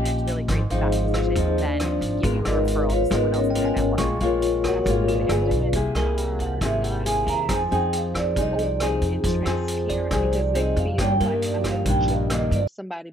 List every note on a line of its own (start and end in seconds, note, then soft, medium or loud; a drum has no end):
0.00 0.45 A#1 medium
0.00 0.47 A#2 medium
0.00 0.46 A#3 medium
0.00 0.46 C#4 medium
0.00 0.24 G4 medium
0.00 0.46 G4 medium
0.00 0.67 D#5 soft
0.00 0.25 G5 medium
0.05 closed hi-hat soft
0.27 closed hi-hat soft
0.48 0.69 G#1 loud
0.48 1.34 G#2 medium
0.48 0.61 F3 medium
0.48 0.62 C4 medium
0.48 0.62 D#4 medium
0.48 kick medium
0.48 cross-stick medium
0.48 closed hi-hat soft
0.70 1.32 G#1 medium
0.70 1.33 F3 medium
0.70 1.33 C4 medium
0.70 1.33 D#4 medium
0.70 1.13 D#4 medium
0.70 1.13 C5 medium
0.70 1.13 D#5 medium
0.70 2.22 F5 soft
0.70 closed hi-hat soft
0.74 1.13 G#4 medium
0.92 closed hi-hat soft
1.14 1.37 F4 medium
1.14 1.37 G#4 medium
1.14 1.37 C5 medium
1.14 1.37 F5 medium
1.14 kick soft
1.14 cross-stick medium
1.14 closed hi-hat soft
1.35 1.98 D#2 medium
1.35 2.21 D#3 medium
1.35 1.64 F3 medium
1.35 1.64 C4 medium
1.35 1.64 D#4 medium
1.35 1.59 G#4 medium
1.35 1.59 C5 medium
1.35 1.59 D#5 medium
1.35 kick medium
1.35 closed hi-hat soft
1.39 1.59 D#4 medium
1.58 2.20 D4 medium
1.58 2.20 D5 medium
1.58 closed hi-hat soft
1.80 2.22 F3 medium
1.80 2.22 C4 medium
1.80 cross-stick medium
1.80 closed hi-hat soft
2.01 2.22 G#1 medium
2.01 kick soft
2.01 closed hi-hat soft
2.23 2.44 G#1 medium
2.23 3.09 G#3 medium
2.23 2.36 B3 medium
2.23 2.37 F4 medium
2.23 2.37 A#4 medium
2.23 kick medium
2.23 closed hi-hat soft
2.45 3.07 G#1 medium
2.45 3.07 B3 medium
2.45 2.87 D#4 medium
2.45 3.08 F4 medium
2.45 2.88 A#4 medium
2.45 2.88 B4 medium
2.45 2.87 D#5 medium
2.45 cross-stick medium
2.45 closed hi-hat soft
2.68 closed hi-hat soft
2.89 3.12 F4 medium
2.89 3.12 B4 medium
2.89 3.12 C#5 medium
2.89 3.12 F5 loud
2.89 kick soft
2.89 closed hi-hat soft
3.10 3.73 G#1 medium
3.10 3.96 G#3 medium
3.10 3.51 B3 medium
3.10 3.51 F4 medium
3.10 3.51 A#4 medium
3.10 kick medium
3.10 cross-stick medium
3.10 closed hi-hat soft
3.14 3.34 D#4 medium
3.14 3.34 A#4 medium
3.14 3.34 B4 medium
3.14 3.34 D#5 medium
3.33 3.97 C#4 medium
3.33 3.96 G#4 medium
3.33 3.97 A#4 medium
3.33 3.97 C#5 medium
3.33 4.17 D#5 medium
3.33 closed hi-hat soft
3.50 4.31 G5 soft
3.55 3.97 B3 medium
3.55 3.97 F4 medium
3.55 3.97 A#4 medium
3.55 closed hi-hat soft
3.65 4.44 G#5 soft
3.76 3.98 G#1 medium
3.76 kick soft
3.76 closed hi-hat soft
3.98 4.19 A#1 loud
3.98 4.84 A#2 medium
3.98 4.17 G#3 medium
3.98 4.17 A#3 medium
3.98 4.17 F4 medium
3.98 5.48 C#6 soft
3.98 kick medium
3.98 cross-stick medium
3.98 closed hi-hat soft
4.20 4.83 A#1 medium
4.20 4.83 G#3 medium
4.20 4.83 A#3 medium
4.20 4.83 F4 medium
4.20 4.63 F4 medium
4.20 4.63 C#5 medium
4.20 4.63 F5 medium
4.20 closed hi-hat soft
4.24 4.63 A#4 medium
4.42 closed hi-hat soft
4.64 4.87 A#4 medium
4.64 kick soft
4.64 cross-stick medium
4.64 closed hi-hat soft
4.68 4.88 F#4 medium
4.68 4.88 C#5 medium
4.68 4.88 F#5 loud
4.86 5.27 G#1 medium
4.86 5.28 A#2 medium
4.86 5.27 G#3 medium
4.86 5.27 A#3 medium
4.86 5.27 F4 medium
4.86 kick medium
4.86 closed hi-hat soft
4.90 5.10 F4 medium
4.90 5.10 A#4 medium
4.90 5.10 C#5 medium
4.90 5.10 F5 medium
5.08 5.49 G#4 medium
5.08 closed hi-hat soft
5.12 5.72 F4 medium
5.12 5.72 B4 medium
5.12 5.72 D5 medium
5.12 5.72 F5 medium
5.29 5.50 G1 loud
5.29 5.60 B3 medium
5.29 5.60 F4 medium
5.29 5.60 G#4 medium
5.29 cross-stick medium
5.29 closed hi-hat soft
5.51 5.73 B1 medium
5.51 kick soft
5.51 closed hi-hat soft
5.73 5.94 C2 loud
5.73 6.60 C3 medium
5.73 5.93 A#3 medium
5.73 5.93 E4 medium
5.73 5.93 G#4 medium
5.73 kick medium
5.73 closed hi-hat soft
5.95 6.57 C2 medium
5.95 6.58 A#3 medium
5.95 6.58 E4 medium
5.95 6.59 G#4 medium
5.95 7.47 A#4 medium
5.95 cross-stick medium
5.95 closed hi-hat soft
6.17 closed hi-hat soft
6.39 6.62 F#5 medium
6.39 kick soft
6.39 closed hi-hat soft
6.61 7.23 G#1 medium
6.61 7.47 C3 medium
6.61 7.02 A#3 medium
6.61 7.02 E4 medium
6.61 7.03 G#4 medium
6.61 6.84 E5 medium
6.61 kick medium
6.61 cross-stick medium
6.61 closed hi-hat soft
6.84 7.05 F#5 medium
6.84 closed hi-hat soft
7.05 7.47 A#3 medium
7.05 7.47 E4 medium
7.05 7.48 G#4 medium
7.05 7.28 G#5 medium
7.05 closed hi-hat soft
7.27 7.49 D#2 medium
7.27 7.49 A#5 loud
7.27 kick soft
7.27 closed hi-hat soft
7.48 7.69 F2 loud
7.48 8.34 F3 medium
7.48 10.95 F3 medium
7.48 7.62 C4 medium
7.48 10.95 D#4 medium
7.48 7.62 D#4 medium
7.48 10.95 G#4 medium
7.48 7.62 G#4 medium
7.48 kick medium
7.48 cross-stick medium
7.48 closed hi-hat soft
7.54 7.73 G#5 medium
7.71 8.33 F2 medium
7.71 8.33 C4 medium
7.71 8.33 D#4 medium
7.71 8.34 G#4 medium
7.71 7.94 G5 medium
7.71 closed hi-hat soft
7.93 closed hi-hat soft
7.98 8.16 F5 medium
8.15 8.38 D5 medium
8.15 kick soft
8.15 cross-stick medium
8.15 closed hi-hat soft
8.36 8.98 C2 medium
8.36 9.22 C3 medium
8.36 8.65 C4 medium
8.36 8.65 D#4 medium
8.36 8.65 G#4 medium
8.36 kick medium
8.36 closed hi-hat soft
8.41 8.60 D#5 medium
8.59 closed hi-hat soft
8.63 8.82 D5 medium
8.80 9.43 C4 medium
8.80 9.43 D#4 medium
8.80 9.43 G#4 medium
8.80 cross-stick medium
8.80 closed hi-hat soft
8.84 9.04 C5 medium
9.02 9.22 F2 medium
9.02 kick soft
9.02 closed hi-hat soft
9.06 9.45 G#4 medium
9.24 9.44 F2 loud
9.24 10.10 F3 medium
9.24 kick medium
9.24 closed hi-hat soft
9.46 10.08 F2 medium
9.46 10.08 C4 medium
9.46 10.08 D#4 medium
9.46 10.09 G#4 medium
9.46 cross-stick medium
9.46 closed hi-hat soft
9.68 closed hi-hat soft
9.89 11.17 D5 medium
9.89 kick soft
9.89 closed hi-hat soft
10.11 10.73 C2 medium
10.11 10.97 C3 medium
10.11 10.40 C4 medium
10.11 10.40 D#4 medium
10.11 10.40 G#4 medium
10.11 kick medium
10.11 cross-stick medium
10.11 closed hi-hat soft
10.17 10.35 C5 medium
10.33 10.55 D5 medium
10.33 closed hi-hat soft
10.55 10.84 C4 medium
10.55 10.85 D#4 medium
10.55 10.85 G#4 medium
10.55 closed hi-hat soft
10.60 10.79 D#5 medium
10.76 10.98 F2 medium
10.76 10.99 F5 medium
10.76 kick soft
10.76 closed hi-hat soft
10.98 11.19 G2 loud
10.98 11.85 G2 medium
10.98 12.68 D#3 medium
10.98 11.12 D#3 medium
10.98 11.13 A#3 medium
10.98 12.68 D4 medium
10.98 11.13 D4 medium
10.98 12.68 G4 medium
10.98 11.21 G5 loud
10.98 kick medium
10.98 cross-stick medium
10.98 closed hi-hat soft
11.20 11.82 G2 medium
11.20 11.83 D#3 medium
11.20 11.83 A#3 medium
11.20 11.83 D4 medium
11.20 12.68 A#4 soft
11.20 11.44 A#4 medium
11.20 closed hi-hat soft
11.42 closed hi-hat soft
11.46 11.66 D5 medium
11.64 kick soft
11.64 cross-stick medium
11.64 closed hi-hat soft
11.68 11.88 F5 medium
11.86 12.47 A#1 medium
11.86 12.68 G2 medium
11.86 12.27 D#3 medium
11.86 12.27 A#3 medium
11.86 12.27 D4 medium
11.86 kick medium
11.86 closed hi-hat soft
11.90 12.09 G5 loud
12.08 12.31 F5 medium
12.08 closed hi-hat soft
12.30 12.59 D#3 medium
12.30 12.60 A#3 medium
12.30 12.60 D4 medium
12.30 cross-stick medium
12.30 closed hi-hat soft
12.34 12.53 D#5 medium
12.51 12.68 G2 medium
12.51 12.68 D5 medium
12.51 kick soft
12.51 closed hi-hat soft